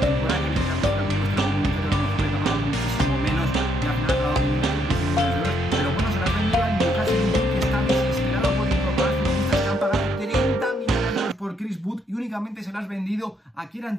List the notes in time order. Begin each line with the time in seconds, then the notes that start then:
Already playing: C3 G4 C5
0.00 C2 C4 D4 G4 C5 D5, kick, ride
0.05 G3
0.28 D2 C3 G3 C4 D4 G4, snare, ride
0.56 F1 G3 C4 D4, kick, open hi-hat, ride
0.81 G1 G2 D3 G3 A#3 D4 G4 A#4 D5, kick, hi-hat pedal, ride
1.09 G1 G3 A#3 D4, ride
1.36 G1 G2 D3 G3 A#3 D4 G4, snare, ride
1.63 F1 G3 A#3 D4, kick, ride
1.92 G1 D3 G3 A#3 D4 G4, kick, snare, ride
2.17 G1 G3 A#3 D4, kick, ride
2.46 A1 G2 D3 G3 A#3 D4 G4, snare, ride
2.72 A#1 G3 A#3 D4, open hi-hat, ride
2.99 C2 C3 G3 C4 D4 G4 C5 G5, kick, hi-hat pedal, ride
3.26 C2 G3 C4 D4, kick, ride
3.53 C2 C3 G3 C4 D4 G4, snare, ride
3.81 A#1 G3 C4 D4, ride
4.08 C2 C3 G3 C4 D4 G4 C5, kick, snare, ride
4.35 C2 G3 C4 D4 G5, kick, ride
4.62 D2 C3 G3 C4 D4 G4, snare, ride
4.88 F1 F3 A3 C4 F4 A4 C5, kick, open hi-hat, ride
5.16 F2 C3 F3 A3 C4 A4 F5, hi-hat pedal, ride
5.44 F1 F3 A3 C4 F4, ride
5.71 F1 F2 C3 F3 A3 C4 A4, snare, ride
5.99 F1 F3 A3 C4 F4, kick, ride
6.26 F1 C3 F3 A3 C4 G4, kick, snare, ride
6.40 A4
6.53 F1 F3 A3 C4 F4 F5, kick, ride
6.80 F1 F2 C3 F3 A3 C4 G4 C5, snare, ride
6.95 A4
7.07 A#1 F3 A3 C4 A4, open hi-hat, ride
7.34 C2 C3 G3 C4 D4 G4 C5, kick, hi-hat pedal, ride
7.62 C2 G3 C4 D4, kick, ride
7.89 C2 C3 G3 C4 D4 G4 C5, snare, ride
8.16 A#1 G3 C4 D4, ride
8.44 C2 C3 G3 C4 D4 G4 D5, kick, ride
8.71 C2 G3 C4 D4, kick, ride
8.98 D2 C3 G3 C4 D4 G4 C5, snare, ride
9.25 F1 G3 C4 D4, kick, open hi-hat, ride
9.52 G1 G2 D3 G3 A#3 D4 G4 A#4 D5, kick, snare, crash
9.81 D5
9.92 G1 G3 A#3 D4 G4 A#4, kick, snare
10.33 G1 G3 A#3 D4 G4 C5, kick, snare
10.37 A#4
10.62 A#4
10.87 A#1 F3 A#3 D4 F4 A#4, kick, snare, crash
11.16 snare